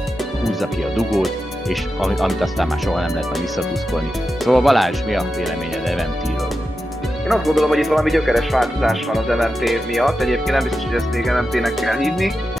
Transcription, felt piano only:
Already playing: D3 F#3 A3 C#5
0.18 D3 F#3 A3 C#4
0.70 D3 F#3 A3
0.74 C#5
2.29 D3 F#3 A3 C#4
2.81 D3 F#3 A3
2.85 B4
4.40 D3 F#3 A3 C#4
4.91 D3 F#3 A3 B4
6.50 D3 F#3 A3 C#4
7.01 D3 F#3 A3 C#5
8.60 D3 F#3 A3 C#4
9.12 D3 F#3 A3
9.16 C#5
10.71 D3 F#3 A3 C#4
11.23 D3 F#3 A3
11.27 C#5

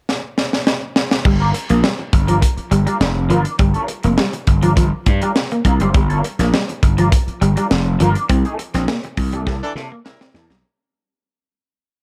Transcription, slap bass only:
1.25 G1
1.70 A#1
2.13 G1
2.57 muted slap bass stroke
2.71 G1
3.00 F1
3.30 G1
3.59 G1
4.04 F1
4.47 G1
4.77 G1
5.07 G2
5.65 C2
5.80 F#1
5.95 G1
6.39 A#1
6.83 G1
7.28 muted slap bass stroke
7.41 G1
7.71 F1
8.01 G1
8.29 C2
8.74 A#1
9.17 C2
9.47 C2
9.75 C3
10.34 E2
10.50 B1

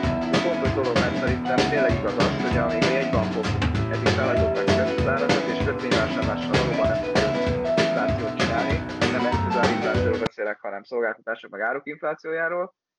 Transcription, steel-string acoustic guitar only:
0.04 E2
0.33 E3 G#3 C#4 E4
0.51 C#4 E4
0.65 B2
0.96 E3 G#3 C#4 E4
1.13 C#4 E4
1.27 E2
1.58 E3 G#3 C#4 E4
1.77 C#4 E4
1.90 B2
2.20 E3 G#3 C#4 E4
2.39 C#4 E4
2.53 E2
2.82 E3 G#3 C#4 E4
3.00 C#4 E4
3.13 F#2
3.43 G#2
3.75 A2
4.06 E3 A3 C#4 F#4
4.23 C#4 F#4
4.37 E2
4.67 E3 A3 C#4 F#4
4.86 C#4 F#4
4.98 E2
5.30 E3 G#3 C#4 E4
5.48 C#4 E4
5.61 B2
5.91 E3 G#3 C#4 E4
6.09 C#4 E4
6.22 E2
6.53 E3 G#3 C#4 E4
6.72 C#4 E4
6.85 B2
7.16 E3 G#3 C#4 E4
7.34 C#4 E4
7.47 E2
7.77 E3 G#3 C#4 E4
7.96 C#4 E4
8.09 B2
8.39 E3 G#3 C#4 E4
8.57 C#4 E4
8.69 B2
9.01 D#3 G#3 B3 F#4
9.19 B3 F#4
9.32 F#2
9.63 D#3 G#3 B3 F#4
9.81 B3 F#4
9.94 B2

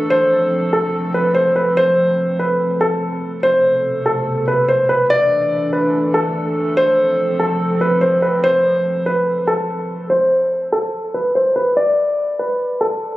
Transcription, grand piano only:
0.10 C5
0.73 A4
1.14 B4
1.35 C5
1.56 B4
1.77 C5
2.39 B4
2.81 A4
3.43 C5
4.06 A4
4.48 B4
4.69 C5
4.89 B4
5.10 D5
5.73 B4
6.14 A4
6.77 C5
7.40 A4
7.81 B4
8.01 C5
8.22 B4
8.44 C5
9.06 B4
9.47 A4
10.10 C5
10.72 A4
11.14 B4
11.35 C5
11.56 B4
11.77 D5
12.39 B4
12.81 A4

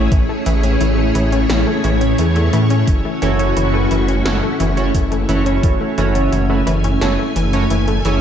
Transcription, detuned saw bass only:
0.12 A1
0.47 A1
0.81 A1
1.15 A1
1.50 A1
1.84 A1
2.19 E2
2.53 A2
2.88 F#1
3.22 F#1
3.57 F#1
3.91 F#1
4.26 F#1
4.60 F#1
4.94 F#1
5.29 F#1
5.64 F#1
5.98 F#1
6.32 F#1
6.67 F#1
7.02 F#1
7.36 F#1
7.70 F#1
8.05 F#1

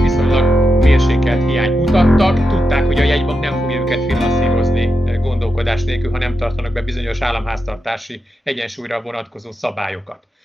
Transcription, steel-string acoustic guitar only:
Already playing: F2 F3 F4 A4
0.30 F3
0.81 C3 F4
1.32 F3
1.86 F2
2.21 F4
2.39 F3
2.73 F4
2.95 C3 F4
3.30 F4
3.51 F3
3.87 A4
4.10 F2
4.15 F3
4.21 F4

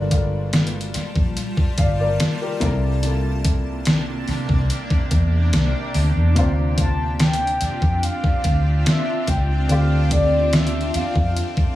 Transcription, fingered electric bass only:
Already playing: G1
0.95 muted fingered electric bass stroke
1.16 A#1
1.78 G1
2.61 C2
4.28 muted fingered electric bass stroke
4.49 C2
5.11 E2
5.53 C2
5.95 D2
6.16 E2
6.36 D2
7.62 muted fingered electric bass stroke
7.82 F2
8.45 D2
9.28 C#2
9.70 D2
10.95 muted fingered electric bass stroke
11.15 F2

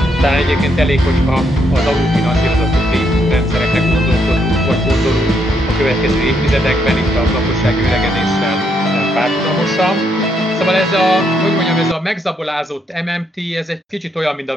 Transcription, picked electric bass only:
0.01 E1
0.21 F1
0.39 F1
0.58 F1
0.79 F1
0.98 F1
1.18 F1
1.37 D2
1.56 F1
1.77 A1
1.95 A1
2.16 A1
2.35 A1
2.54 A1
2.73 A1
2.93 F#2
3.14 A1
3.33 A1
3.53 A1
3.73 A1
3.92 A1
4.12 A1
4.32 A1
4.51 F#2
4.71 A1
4.90 A1
5.10 A1
5.30 A1
5.49 C#2
5.69 A1
5.91 A1
6.10 E1
6.28 D2
6.48 A1
6.68 A1
6.88 E2
7.07 E1
7.26 C#2
7.46 A1
7.64 A1
7.85 A1

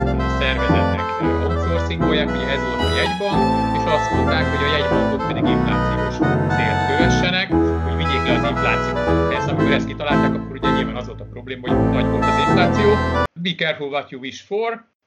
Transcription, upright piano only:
Already playing: C2 C3 F3 A3 C4 G4
0.69 F2 F3 A3 C4 G4
1.20 E2 E3 G#3 B3 G#4
1.98 B1 B2 E3 G#3 B3 G#4
2.79 E2 E3 G#3 B3 G#4
3.30 A1 A2 E3 A3 C4
3.35 G4
4.10 E1 E2 E3 A3 C4
4.14 G4
4.90 A1 A2 E3 A3 C4 G4
5.24 G#1
5.30 A1
5.37 A#1
5.42 B1 B2 D#3 A3 B3
5.46 F#4
6.19 F#1 F#2 D#3 A3 B3
6.24 F#4
6.99 B1 B2 D#3 A3 B3 F#4
7.51 E2 E3 G#3 B3 G#4
8.26 B1 B2 E3 G#3 B3 G#4
9.06 E2 E3 G#3 B3 G#4
9.39 F#1
9.45 G1
9.51 G#1
9.58 C3 E3 A3
10.10 C3 E3 A3
10.62 C3 E3 A3
11.66 A1 A2 E3 A3 C4
11.70 G4
12.46 E1 E2 E3 A3 C4 G4

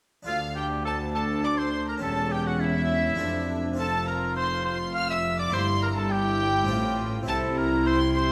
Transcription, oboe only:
0.26 F4
0.56 G4
0.85 A4
1.15 A4
1.44 D5
1.58 C5
1.89 A#4
2.02 A4
2.32 G4
2.47 F#4
2.60 E4
3.79 A4
4.08 A#4
4.37 C5
4.65 C5
4.94 F5
5.10 E5
5.39 D5
5.53 C5
5.83 A#4
5.97 A4
6.12 G4
7.29 A4
7.58 A#4
7.86 C5
8.15 C5

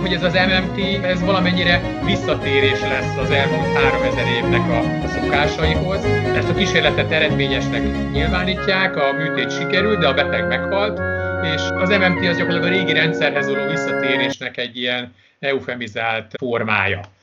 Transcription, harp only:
Already playing: G#3 C#4 F4
0.02 B2
0.23 G#3
0.43 F4
0.62 F3
0.82 F#3
1.03 F3
1.23 A2
1.43 C#4
1.63 F#4
1.83 A3
2.04 C4
2.23 A3
2.43 G#2
2.63 D#4
3.02 D#3
3.22 F3
3.42 D#3
3.62 A#2
3.83 C#4
4.03 G#4
4.23 F3
4.43 F#3
4.63 F3
4.83 D#3
5.03 D#4
5.23 F#4
5.44 A#3
5.64 C4
5.84 A#3
6.04 G#2
6.24 F#4 C5
6.44 A#2
6.65 F4 C#5
6.86 G#2
7.08 F#4 G#4
7.30 C#3
7.51 C#4
7.72 F4
7.94 G#3
8.16 A#3
8.37 G#3
8.57 C#3
8.77 C#4
8.98 G#4
9.18 C#5
9.38 G#4
9.58 F4
9.78 F2
9.98 C#4
10.18 G#4
10.38 C#5
10.59 G#4
10.78 F4
10.97 F#2
11.17 C#4
11.37 A#4
11.57 C#5
11.77 A#4
11.97 F4
12.17 A#2
12.37 C#4
12.57 A#4
12.76 C#5
12.96 A#4
13.16 F#4
13.36 C#3
13.55 C#4
13.75 G#4
13.95 C#5
14.15 G#4

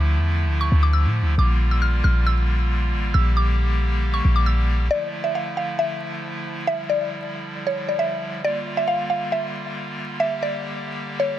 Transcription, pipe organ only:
Already playing: D3 F3 A3 E4
1.38 D3 G3 A#3 F4
3.14 G4
4.91 D3 F3 A3 E4
6.67 G3
8.44 G3 A#3 F4
10.20 G4

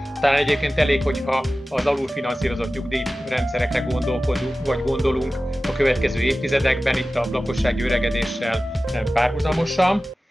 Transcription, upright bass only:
Already playing: G#1
0.48 C2
1.01 muted upright bass stroke
1.12 D#2
1.77 D2
2.42 G1
3.06 D2
3.59 muted upright bass stroke
3.71 C2
4.35 E1
4.99 F1
5.64 E1
6.17 muted upright bass stroke
6.28 C2
6.93 E1
7.58 F1
8.22 E2
8.75 muted upright bass stroke
8.87 C2
9.52 F1
10.05 muted upright bass stroke

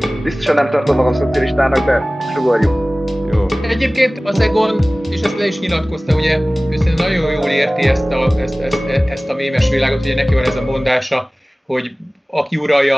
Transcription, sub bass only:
0.02 E1
0.89 D2
1.33 C2
2.63 G1
3.51 D2
5.06 E2
5.68 D2
6.11 C2
6.99 F#1
7.86 F1
8.28 D#1
9.59 A#1
10.46 F1

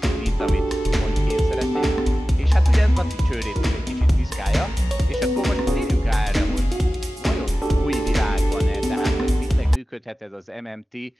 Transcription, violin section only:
Already playing: C#4 G#4 F5
0.26 G3 D4 A4
2.29 D#4 E4 B4
4.09 B3 C#4 A#5
5.67 G#4 F5
7.48 G3 D4 A4
9.51 D#4 E4 B4

